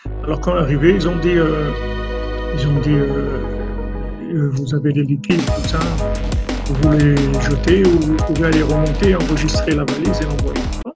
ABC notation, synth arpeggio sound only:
X:1
M:4/4
L:1/8
Q:1/4=177
K:G#m
V:1 name="Synth arpeggio sound"
z8 | z8 | A G G A G G A G | z8 |
z8 | z8 | z8 | z8 |]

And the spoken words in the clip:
Alors quand on est arrivé, ils ont dit, euh, ils ont dit, euh, vous avez des liquides, tout ça, vous les jeter ou vous pouvez aller remonter, enregistrer la valise et l'envoyer.